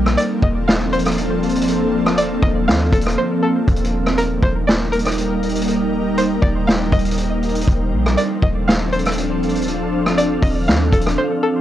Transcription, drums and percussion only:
0.06 cross-stick loud
0.18 closed hi-hat medium
0.42 kick loud
0.69 snare loud
0.93 closed hi-hat medium
0.99 closed hi-hat medium
1.05 cross-stick medium
1.05 closed hi-hat medium
1.11 closed hi-hat medium
1.18 closed hi-hat medium
1.43 closed hi-hat soft
1.49 closed hi-hat medium
1.55 closed hi-hat medium
1.61 closed hi-hat medium
1.68 closed hi-hat medium
2.06 cross-stick loud
2.18 closed hi-hat medium
2.43 kick loud
2.69 snare loud
2.93 kick loud
2.93 closed hi-hat medium
3.01 closed hi-hat medium
3.06 cross-stick loud
3.06 closed hi-hat medium
3.68 kick loud
3.68 closed hi-hat medium
3.76 closed hi-hat medium
3.84 closed hi-hat medium
4.06 cross-stick medium
4.18 closed hi-hat medium
4.43 kick loud
4.69 snare loud
4.93 closed hi-hat medium
4.99 closed hi-hat medium
5.05 cross-stick loud
5.05 closed hi-hat medium
5.12 closed hi-hat medium
5.18 closed hi-hat medium
5.43 closed hi-hat soft
5.49 closed hi-hat soft
5.55 closed hi-hat medium
5.62 closed hi-hat medium
5.68 closed hi-hat medium
6.18 closed hi-hat medium
6.42 kick loud
6.69 snare loud
6.92 kick loud
6.92 closed hi-hat soft
6.99 closed hi-hat medium
7.05 closed hi-hat medium
7.11 closed hi-hat medium
7.18 closed hi-hat medium
7.43 closed hi-hat soft
7.49 closed hi-hat soft
7.55 closed hi-hat medium
7.61 closed hi-hat medium
7.67 kick loud
7.67 closed hi-hat medium
8.06 cross-stick loud
8.18 closed hi-hat medium
8.42 kick loud
8.69 snare loud
8.93 closed hi-hat soft
8.99 closed hi-hat medium
9.05 cross-stick medium
9.05 closed hi-hat medium
9.12 closed hi-hat medium
9.18 closed hi-hat medium
9.43 closed hi-hat soft
9.49 closed hi-hat medium
9.55 closed hi-hat medium
9.62 closed hi-hat medium
9.68 closed hi-hat medium
10.06 cross-stick medium
10.18 closed hi-hat medium
10.43 kick loud
10.43 open hi-hat medium
10.68 snare loud
10.68 hi-hat pedal medium
10.93 kick loud
10.93 closed hi-hat medium
11.01 closed hi-hat medium
11.06 cross-stick loud
11.06 closed hi-hat medium

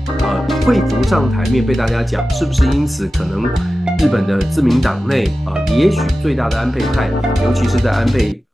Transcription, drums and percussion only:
0.06 ride soft
0.19 kick soft
0.19 ride medium
0.48 snare medium
0.62 kick soft
0.62 hi-hat pedal medium
0.62 ride medium
0.90 ride soft
1.03 kick soft
1.03 ride medium
1.45 kick soft
1.45 hi-hat pedal medium
1.45 ride medium
1.74 ride soft
1.87 kick soft
1.87 ride medium
2.30 kick soft
2.30 hi-hat pedal medium
2.30 ride medium
2.58 kick medium
2.58 ride soft
2.72 kick soft
2.72 ride medium
3.14 kick soft
3.14 hi-hat pedal medium
3.14 ride medium
3.56 kick soft
3.56 ride medium
3.99 kick soft
3.99 hi-hat pedal medium
3.99 ride medium
4.41 kick soft
4.41 ride medium
4.69 snare medium
4.83 kick soft
4.83 hi-hat pedal medium
4.83 ride medium
5.11 ride soft
5.25 kick soft
5.25 ride medium
5.67 kick soft
5.67 hi-hat pedal soft
5.67 ride medium
6.09 kick soft
6.09 ride medium
6.51 kick soft
6.51 hi-hat pedal medium
6.51 ride medium
6.80 snare soft
6.80 ride soft
6.94 kick soft
6.94 ride medium
7.36 kick soft
7.36 hi-hat pedal medium
7.36 ride medium
7.64 ride soft
7.78 kick soft
7.78 ride medium
7.92 snare soft
8.06 snare soft
8.19 kick soft
8.19 hi-hat pedal medium
8.19 ride medium

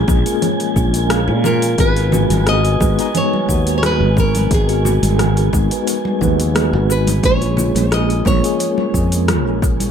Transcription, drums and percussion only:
0.08 kick loud
0.08 shaker medium
0.26 open hi-hat soft
0.26 shaker soft
0.42 open hi-hat medium
0.42 low conga medium
0.42 shaker soft
0.60 open hi-hat soft
0.76 kick medium
0.76 shaker medium
0.94 open hi-hat soft
0.94 shaker soft
1.10 cross-stick loud
1.10 open hi-hat medium
1.10 shaker soft
1.44 low conga medium
1.44 shaker medium
1.62 open hi-hat soft
1.62 shaker soft
1.78 kick loud
1.78 open hi-hat medium
1.78 shaker soft
1.96 open hi-hat soft
2.12 low conga medium
2.12 shaker medium
2.30 open hi-hat soft
2.30 high conga loud
2.30 shaker soft
2.47 cross-stick medium
2.47 open hi-hat medium
2.47 shaker soft
2.65 open hi-hat soft
2.81 kick loud
2.81 high conga medium
2.81 shaker medium
2.99 open hi-hat soft
2.99 shaker soft
3.15 open hi-hat medium
3.15 low conga medium
3.15 shaker soft
3.33 high conga medium
3.49 kick medium
3.49 shaker medium
3.67 open hi-hat soft
3.67 shaker soft
3.83 cross-stick loud
3.83 open hi-hat medium
3.83 high conga medium
3.83 shaker soft
4.17 kick loud
4.17 low conga medium
4.17 shaker medium
4.35 open hi-hat soft
4.35 high conga medium
4.35 shaker soft
4.51 kick loud
4.51 open hi-hat medium
4.51 shaker soft
4.69 open hi-hat soft
4.85 low conga medium
4.85 shaker medium
5.03 open hi-hat soft
5.03 high conga medium
5.03 shaker soft
5.19 cross-stick medium
5.19 open hi-hat medium
5.19 low conga medium
5.19 shaker soft
5.37 open hi-hat soft
5.53 kick loud
5.53 shaker medium
5.71 open hi-hat soft
5.71 shaker soft
5.87 open hi-hat medium
5.87 shaker soft
6.05 high conga loud
6.21 kick medium
6.21 low conga medium
6.21 shaker medium
6.40 open hi-hat soft
6.40 shaker soft
6.56 cross-stick loud
6.56 open hi-hat medium
6.56 high conga medium
6.56 shaker soft
6.73 low conga medium
6.91 shaker medium
7.07 open hi-hat soft
7.07 high conga medium
7.07 low conga medium
7.07 shaker soft
7.23 kick loud
7.23 open hi-hat medium
7.23 low conga medium
7.23 shaker soft
7.42 open hi-hat soft
7.57 low conga medium
7.57 shaker medium
7.75 open hi-hat soft
7.75 high conga medium
7.75 shaker soft
7.92 cross-stick medium
7.92 open hi-hat medium
7.92 shaker soft
8.10 open hi-hat soft
8.26 kick loud
8.26 high conga medium
8.26 low conga medium
8.26 shaker medium
8.44 open hi-hat soft
8.44 shaker soft
8.60 open hi-hat medium
8.60 shaker soft
8.78 high conga medium
8.94 kick medium
8.94 shaker medium
9.12 open hi-hat soft
9.12 shaker soft
9.28 cross-stick loud
9.28 open hi-hat medium
9.28 high conga medium
9.28 low conga medium
9.28 shaker soft
9.62 kick loud
9.62 shaker medium
9.80 open hi-hat soft
9.80 high conga medium
9.80 shaker soft

